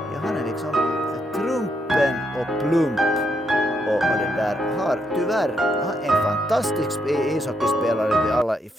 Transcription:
0.00 0.19 G#1 medium
0.00 0.22 A#3 soft
0.00 0.23 D#4 soft
0.00 0.23 G4 medium
0.00 1.93 C5 medium
0.00 0.69 C#5 medium
0.00 1.93 C6 medium
0.00 0.73 C#6 medium
0.22 0.70 A#3 soft
0.22 0.71 D#4 soft
0.22 0.71 G4 medium
0.73 1.28 A#3 medium
0.73 1.28 D#4 medium
0.73 1.28 G4 medium
0.73 1.87 D#5 medium
0.73 1.90 D#6 medium
1.33 1.87 A#3 soft
1.33 1.88 D#4 soft
1.33 1.88 G4 soft
1.90 2.44 C2 medium
1.90 2.95 G#5 medium
1.90 2.98 G#6 loud
2.48 2.95 C4 medium
2.48 2.96 D#4 medium
2.48 2.96 G#4 medium
2.97 3.47 C4 soft
2.97 3.47 D#4 soft
2.97 3.48 G#4 medium
2.97 3.47 G5 medium
2.97 3.50 G6 loud
3.49 3.99 C4 soft
3.49 4.00 D#4 soft
3.49 4.00 G#4 soft
3.49 3.99 G#5 medium
3.49 4.02 G#6 loud
4.01 4.55 C2 medium
4.01 5.56 G5 medium
4.01 5.59 G6 loud
4.59 5.06 C4 soft
4.59 5.06 D#4 soft
4.59 5.07 G#4 soft
5.10 5.57 C4 medium
5.10 5.57 D#4 medium
5.10 5.57 G#4 medium
5.58 6.07 C4 medium
5.58 6.07 D#4 soft
5.58 6.08 G#4 medium
5.58 6.07 F5 medium
5.58 6.10 F6 loud
6.09 6.61 G#1 medium
6.09 7.58 D#5 medium
6.09 7.62 D#6 loud
6.63 7.10 C4 medium
6.63 7.10 D#4 soft
6.63 7.10 G#4 medium
7.13 7.59 C4 soft
7.13 7.59 D#4 medium
7.13 7.59 G#4 medium
7.60 8.08 C4 soft
7.60 8.08 D#4 soft
7.60 8.09 G#4 medium
7.60 8.08 C#5 medium
7.60 8.11 C#6 medium
8.11 8.42 D#2 medium
8.11 8.42 D#5 medium
8.11 8.42 D#6 loud

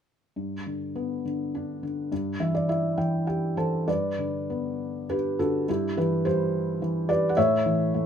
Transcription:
0.36 2.07 G2 soft
0.66 1.24 D3 soft
0.95 2.08 B3 soft
1.25 1.81 D3 soft
1.55 2.10 D4 soft
1.83 2.11 D3 soft
2.12 3.84 G2 soft
2.40 2.96 E3 soft
2.40 2.53 E5 soft
2.55 2.68 D5 soft
2.69 3.84 E4 soft
2.69 2.96 E5 soft
2.98 3.56 E3 soft
2.98 3.25 G5 soft
3.27 3.86 G4 soft
3.27 3.55 G5 soft
3.57 3.87 E3 soft
3.57 3.86 A4 soft
3.57 3.89 C5 soft
3.57 3.86 A5 soft
3.88 5.65 G2 soft
3.88 5.06 B4 soft
3.88 5.14 D5 medium
4.18 5.36 D3 soft
4.50 5.65 B3 soft
5.09 5.67 D4 soft
5.09 5.38 G4 soft
5.09 5.40 B4 medium
5.39 5.68 D3 soft
5.39 5.67 F#4 soft
5.39 5.67 A4 medium
5.69 7.33 G2 soft
5.69 5.96 E4 soft
5.69 5.97 G4 medium
5.97 6.81 E3 soft
5.97 6.24 G4 soft
5.97 6.26 B4 medium
6.25 7.08 G3 soft
6.25 7.05 G4 soft
6.25 7.11 C5 medium
6.82 7.36 E3 soft
7.09 7.36 G3 soft
7.09 7.29 B4 medium
7.09 7.31 D5 medium
7.29 7.36 F#5 medium
7.37 8.06 A2 medium
7.37 8.06 C#5 medium
7.37 8.06 E5 medium
7.66 8.06 E3 soft
7.94 8.06 A3 soft

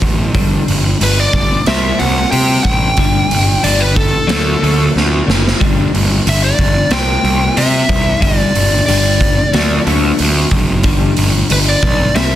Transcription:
0.02 0.35 A1 medium
0.02 0.32 D3 medium
0.02 0.32 F#3 medium
0.02 kick medium
0.02 open hi-hat soft
0.34 0.60 G1 medium
0.34 0.66 G2 medium
0.34 0.66 D3 medium
0.34 0.66 G3 medium
0.34 kick medium
0.34 open hi-hat medium
0.68 0.93 G1 medium
0.68 0.98 G2 medium
0.68 0.98 D3 medium
0.68 open hi-hat soft
1.01 1.25 G1 medium
1.01 1.31 G2 medium
1.01 1.31 D3 medium
1.01 1.20 B4 medium
1.01 open hi-hat medium
1.20 1.67 D5 medium
1.33 1.58 G1 medium
1.33 1.64 G2 medium
1.33 1.64 D3 medium
1.33 kick medium
1.33 open hi-hat soft
1.66 1.92 C2 medium
1.66 1.98 C3 medium
1.66 1.98 G3 loud
1.66 1.99 C4 loud
1.66 2.01 E5 medium
1.66 snare loud
1.66 open hi-hat medium
1.99 2.25 C2 medium
1.99 2.30 C3 medium
1.99 2.31 F#5 medium
1.99 open hi-hat soft
2.32 2.62 C3 medium
2.32 2.57 C3 medium
2.32 2.62 G3 medium
2.32 2.62 G5 loud
2.32 open hi-hat medium
2.63 2.90 A1 medium
2.63 2.95 C3 medium
2.63 2.95 G3 medium
2.63 3.66 G5 medium
2.63 kick medium
2.63 open hi-hat soft
2.97 3.23 G1 medium
2.97 3.29 G2 medium
2.97 3.29 D3 medium
2.97 3.30 G3 medium
2.97 kick medium
2.97 open hi-hat medium
3.31 3.56 G1 medium
3.31 3.61 G2 medium
3.31 3.61 D3 medium
3.31 open hi-hat medium
3.63 4.13 G1 medium
3.63 3.95 G2 medium
3.63 3.95 D3 medium
3.63 3.95 G3 medium
3.63 3.81 D5 medium
3.63 open hi-hat medium
3.81 3.97 B4 medium
3.96 4.26 G2 soft
3.96 4.26 D3 medium
3.96 4.92 A4 medium
3.96 kick medium
3.96 open hi-hat soft
4.27 4.54 D2 medium
4.27 4.59 D3 medium
4.27 4.60 F#3 loud
4.27 4.60 A3 medium
4.27 snare loud
4.27 open hi-hat medium
4.61 4.87 D2 medium
4.61 4.93 D3 medium
4.61 4.93 F#3 medium
4.61 4.93 A3 medium
4.61 open hi-hat soft
4.94 5.20 D2 medium
4.94 5.24 D3 medium
4.94 5.24 F#3 medium
4.94 snare medium
5.27 5.52 F#1 medium
5.27 5.57 D3 medium
5.27 5.58 F#3 medium
5.27 snare medium
5.47 snare medium
5.60 5.86 G1 medium
5.60 5.91 G2 medium
5.60 5.92 D3 medium
5.60 5.92 G3 medium
5.60 kick medium
5.60 open hi-hat soft
5.93 6.18 G1 medium
5.93 6.23 G2 medium
5.93 6.23 D3 medium
5.93 open hi-hat soft
6.26 6.51 G1 medium
6.26 6.56 G2 medium
6.26 6.56 D3 medium
6.26 6.43 E5 medium
6.26 open hi-hat medium
6.44 6.94 D5 medium
6.59 6.84 G1 medium
6.59 6.89 G2 medium
6.59 6.89 D3 medium
6.59 kick medium
6.59 open hi-hat soft
6.91 7.16 C2 medium
6.91 7.22 C3 medium
6.91 7.23 G3 medium
6.91 7.23 C4 loud
6.91 7.60 G5 medium
6.91 snare loud
6.91 open hi-hat medium
7.23 7.48 C2 medium
7.23 7.54 C3 medium
7.23 7.54 G3 medium
7.23 open hi-hat soft
7.57 7.87 C3 medium
7.57 7.82 C3 medium
7.57 7.87 G3 medium
7.57 8.19 E5 medium
7.57 open hi-hat medium
7.89 8.14 C2 medium
7.89 8.19 C3 medium
7.89 8.19 G3 medium
7.89 kick medium
7.89 open hi-hat soft
8.20 8.47 G1 medium
8.20 8.53 G2 medium
8.20 8.53 D3 medium
8.20 8.53 G3 medium
8.20 8.85 D5 medium
8.20 kick medium
8.20 open hi-hat medium
8.54 8.80 G1 medium
8.54 8.84 G2 medium
8.54 8.85 D3 medium
8.54 open hi-hat medium
8.86 9.37 G1 medium
8.86 9.19 G2 medium
8.86 9.20 D3 medium
8.86 9.19 G3 medium
8.86 9.82 D5 medium
8.86 open hi-hat medium
9.20 9.50 G2 medium
9.20 9.51 D3 medium
9.20 kick medium
9.20 open hi-hat medium
9.53 9.78 D2 medium
9.53 9.85 D3 medium
9.53 9.85 F#3 medium
9.53 9.85 A3 loud
9.53 snare loud
9.53 open hi-hat medium
9.86 10.11 D2 medium
9.86 10.17 D3 medium
9.86 10.18 F#3 medium
9.86 10.18 A3 loud
9.86 open hi-hat soft
10.19 10.44 D2 medium
10.19 10.49 D3 medium
10.19 10.49 F#3 medium
10.19 open hi-hat medium
10.51 10.84 F#1 medium
10.51 10.82 D3 medium
10.51 10.82 F#3 medium
10.51 kick medium
10.51 open hi-hat soft
10.83 11.09 G1 medium
10.83 11.15 G2 medium
10.83 11.15 D3 medium
10.83 11.16 G3 medium
10.83 kick medium
10.83 open hi-hat medium
11.16 11.42 G1 medium
11.16 11.47 G2 medium
11.16 11.47 D3 medium
11.16 open hi-hat soft
11.50 11.75 G1 medium
11.50 11.80 G2 medium
11.50 11.80 D3 medium
11.50 11.57 B4 medium
11.50 open hi-hat medium
11.69 12.16 D5 medium
11.83 12.07 B1 medium
11.83 12.13 G2 medium
11.83 12.13 D3 medium
11.83 kick medium
11.83 open hi-hat medium
12.15 12.35 C2 medium
12.15 12.35 C3 medium
12.15 12.35 G3 medium
12.15 12.35 C4 loud
12.15 12.35 E5 medium
12.15 snare medium
12.15 open hi-hat medium

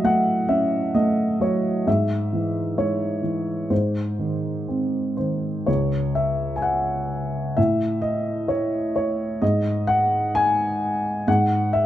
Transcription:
0.00 1.83 A2 medium
0.00 1.40 F#3 soft
0.00 0.04 A3 soft
0.00 0.93 A3 soft
0.00 0.95 D#5 medium
0.00 0.49 E5 medium
0.00 0.05 F#5 medium
0.05 0.50 F#5 medium
0.48 1.83 C#4 soft
0.48 0.91 E5 medium
0.95 1.84 A3 soft
0.95 1.42 D#5 medium
1.40 1.85 F#3 soft
1.40 1.89 C#5 medium
1.87 3.67 G#2 medium
1.87 2.81 E5 medium
2.33 3.21 E3 soft
2.77 3.68 G#3 soft
2.77 3.67 C#5 medium
3.23 3.69 E3 soft
3.70 5.63 G#2 medium
3.70 5.14 C5 medium
4.19 5.17 D#3 soft
4.68 5.64 C4 soft
5.17 5.66 D#3 soft
5.17 5.68 C5 soft
5.66 7.53 C#2 medium
5.66 6.12 C#5 medium
6.15 6.54 E5 medium
6.56 6.64 G#5 medium
6.62 7.59 F#5 medium
7.57 9.38 A2 medium
7.57 8.00 E5 medium
8.02 8.50 D#5 medium
8.48 8.94 C#5 medium
8.96 9.43 C#5 medium
9.42 11.23 G#2 medium
9.42 9.90 D#5 medium
9.87 10.36 F#5 medium
10.35 11.23 G#5 medium
11.28 11.86 G#2 medium
11.28 11.75 F#5 medium
11.73 11.86 E5 medium

